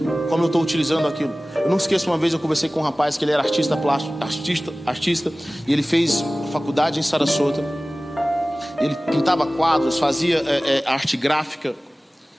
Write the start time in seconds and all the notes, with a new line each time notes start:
0.01 D#3 A#3
0.05 C2 C4 D#4 G4 C5
0.11 D#4
0.96 A#1 D#5
1.56 G4 A#4 D5
1.88 G1
3.43 D#4 G#4 C5
3.62 D#3 G#3
3.67 F1 A#3
3.73 G5
5.47 A#1
6.07 D3 G#3 A#3
6.12 F4
7.21 D#3 G3
7.28 D#2 D3 F4 G4 D5
8.17 F5
8.78 D#5, muted upright bass stroke
9.07 C2 C#3 A#3 C4 E4 G4 A#4 E5
9.71 E4 G4 C5
10.59 C#5, muted upright bass stroke